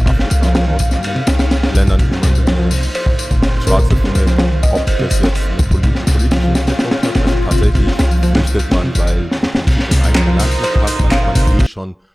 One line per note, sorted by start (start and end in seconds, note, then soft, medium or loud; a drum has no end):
0.00 0.25 G1 loud
0.00 9.63 A#3 medium
0.00 9.63 D#4 medium
0.00 1.98 F5 medium
0.06 0.12 C3 loud
0.06 kick loud
0.06 ride medium
0.06 tambourine soft
0.19 snare soft
0.30 0.97 C2 loud
0.30 ride medium
0.30 tambourine medium
0.42 0.54 F3 medium
0.42 snare soft
0.42 tambourine soft
0.55 0.64 F3 medium
0.55 snare loud
0.55 ride medium
0.55 tambourine soft
0.67 0.73 D#3 medium
0.79 kick medium
0.79 ride medium
0.79 tambourine medium
0.91 snare soft
0.91 tambourine soft
1.03 ride medium
1.03 tambourine soft
1.15 1.21 C3 loud
1.15 ride soft
1.27 1.69 C2 medium
1.27 snare loud
1.27 ride medium
1.27 tambourine medium
1.39 snare loud
1.39 ride medium
1.39 tambourine soft
1.51 snare loud
1.51 ride medium
1.51 tambourine soft
1.63 snare loud
1.63 ride medium
1.75 1.83 A#1 medium
1.75 kick medium
1.75 ride medium
1.75 tambourine medium
1.87 1.95 G1 medium
1.87 kick medium
1.87 tambourine soft
1.99 2.08 C3 medium
1.99 5.82 C5 medium
1.99 kick loud
1.99 ride medium
1.99 tambourine soft
2.12 snare soft
2.23 2.89 C2 loud
2.23 2.32 C3 medium
2.23 snare soft
2.23 ride medium
2.23 tambourine medium
2.35 2.44 A#2 medium
2.35 tambourine soft
2.47 2.58 F3 medium
2.47 snare loud
2.47 ride medium
2.47 tambourine soft
2.59 2.70 F3 medium
2.71 2.83 C3 medium
2.71 open hi-hat medium
2.71 tambourine medium
2.83 tambourine soft
2.95 3.12 C5 medium
2.95 ride medium
2.95 tambourine soft
3.06 kick medium
3.19 ride medium
3.19 tambourine medium
3.31 3.61 G1 medium
3.31 3.66 A#2 medium
3.31 kick medium
3.31 tambourine soft
3.43 snare loud
3.43 ride medium
3.43 tambourine soft
3.67 4.09 G1 loud
3.67 3.76 C3 loud
3.67 3.75 A#4 medium
3.67 ride medium
3.67 tambourine medium
3.79 3.88 A#2 medium
3.79 3.87 A#4 medium
3.79 kick medium
3.79 tambourine soft
3.90 3.97 C3 loud
3.90 kick loud
3.90 ride medium
3.90 tambourine soft
4.04 snare soft
4.15 4.81 C2 loud
4.15 ride medium
4.15 tambourine medium
4.27 4.38 F3 medium
4.27 snare soft
4.27 tambourine soft
4.38 4.48 F3 medium
4.38 snare loud
4.38 ride medium
4.38 tambourine soft
4.51 4.57 D#3 medium
4.63 4.71 D#5 medium
4.63 kick medium
4.63 ride medium
4.63 tambourine medium
4.75 4.83 D#5 medium
4.75 snare soft
4.75 tambourine soft
4.87 4.95 G1 medium
4.87 ride medium
4.87 tambourine soft
4.99 5.05 C3 medium
4.99 ride soft
5.10 5.53 G1 medium
5.10 ride medium
5.10 tambourine medium
5.23 snare loud
5.23 tambourine soft
5.35 ride medium
5.35 tambourine soft
5.59 5.67 C2 loud
5.59 kick loud
5.59 ride medium
5.59 tambourine medium
5.71 5.79 C2 medium
5.71 kick loud
5.71 tambourine soft
5.83 5.92 C3 medium
5.83 9.66 F4 medium
5.83 kick loud
5.83 ride medium
5.83 tambourine soft
5.95 snare soft
6.07 6.73 C2 loud
6.07 6.16 C3 medium
6.07 snare soft
6.07 ride medium
6.07 tambourine medium
6.19 6.28 A#2 medium
6.19 tambourine soft
6.31 6.42 F3 medium
6.31 snare loud
6.31 ride medium
6.31 tambourine soft
6.44 6.54 F3 medium
6.55 6.67 C3 medium
6.55 snare medium
6.55 ride medium
6.55 tambourine medium
6.67 snare loud
6.67 ride medium
6.67 tambourine soft
6.79 snare loud
6.79 ride medium
6.79 tambourine soft
6.91 snare loud
6.91 ride medium
7.03 snare loud
7.03 ride medium
7.03 tambourine medium
7.15 7.45 G1 medium
7.15 7.50 A#2 medium
7.15 snare medium
7.15 ride medium
7.15 tambourine soft
7.27 snare loud
7.27 ride medium
7.27 tambourine soft
7.51 7.93 G1 loud
7.51 7.60 C3 loud
7.51 ride medium
7.51 tambourine medium
7.62 7.72 A#2 medium
7.62 kick loud
7.62 tambourine soft
7.75 7.81 C3 loud
7.75 kick loud
7.75 ride medium
7.75 tambourine soft
7.87 snare medium
7.99 8.65 C2 loud
7.99 snare loud
7.99 ride medium
7.99 tambourine medium
8.11 8.22 F3 medium
8.11 tambourine soft
8.23 8.32 F3 medium
8.23 ride medium
8.23 tambourine soft
8.35 8.41 D#3 medium
8.35 snare loud
8.35 ride medium
8.47 tambourine medium
8.59 ride medium
8.59 tambourine soft
8.71 8.79 G1 medium
8.71 snare loud
8.71 ride medium
8.71 tambourine soft
8.83 8.89 C3 loud
8.95 9.19 G1 medium
8.95 ride medium
8.95 tambourine medium
9.07 tambourine soft
9.31 snare medium
9.43 snare medium
9.55 snare medium
9.67 9.76 C3 medium
9.67 kick loud
9.67 crash medium
9.67 ride medium
9.67 tambourine soft
9.79 snare soft
9.91 10.57 C2 loud
9.91 10.00 C3 medium
9.91 snare soft
9.91 open hi-hat medium
9.91 ride medium
9.91 tambourine medium
10.03 10.12 A#2 medium
10.03 11.32 D#4 medium
10.03 11.32 A#4 medium
10.03 11.32 C5 medium
10.03 tambourine soft
10.15 10.26 F3 medium
10.15 snare loud
10.15 clap loud
10.15 ride medium
10.15 tambourine soft
10.27 10.38 F3 medium
10.39 10.51 C3 medium
10.39 open hi-hat medium
10.39 tambourine medium
10.51 tambourine soft
10.63 10.80 C5 medium
10.63 ride medium
10.63 tambourine soft
10.76 kick medium
10.87 open hi-hat medium
10.87 ride medium
10.87 tambourine medium
10.99 11.29 G1 medium
10.99 11.34 A#2 medium
10.99 kick medium
10.99 tambourine soft
11.11 11.19 F5 medium
11.11 snare loud
11.11 clap loud
11.11 ride medium
11.11 tambourine soft
11.23 11.31 F5 medium
11.35 11.66 G1 loud
11.35 11.44 C3 loud
11.35 11.46 D#4 medium
11.35 11.46 A#4 medium
11.35 11.46 C5 loud
11.35 open hi-hat medium
11.35 ride medium
11.35 tambourine medium
11.47 11.56 A#2 medium
11.47 kick medium
11.47 tambourine soft
11.59 11.65 C3 loud
11.59 kick loud
11.59 ride medium
11.59 tambourine soft